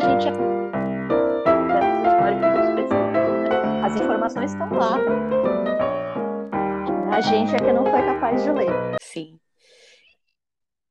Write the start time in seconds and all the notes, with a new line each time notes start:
0.01 G2 F4 A#4 D5 F5
0.38 G3 A#3 F4
0.73 C2
1.09 A#3 C4 D4 E4 A#4 D5
1.45 F2 E4 G4 A4 E5
1.69 F4 F5
1.81 A3 E4 F4 G4 G5
2.04 F4 A4 F5
2.18 C2 E3
2.42 E4 E5
2.54 A3 E4 F4 G4 E5
2.77 C4 C5
2.91 A1 D4 G4 D5
3.14 E4 C5 E5
3.27 A3 C4 G4
3.51 F#4 A4 C5 F#5
3.64 D2
3.98 B3 C4 D4 E4 F#4
4.35 G2
4.71 F#3 G3 A3 B3 C5
4.96 A#4
5.07 D2 B4
5.31 C5
5.43 F#3 G3 A3 B3 D5
5.66 D#5
5.79 A#1 C#5
6.15 G#3 A#3 C#4
6.52 D#2 G3
6.87 G3 C#4 D#4 F4
7.12 F#5
7.24 G#2 G5
7.48 D#5
7.59 G#3 A#3 C4 G4 C5
7.86 G#4
7.96 D#2 G4
8.31 G#3 A#3 C4 G4
8.56 C5
8.67 B1 B4
8.93 D#5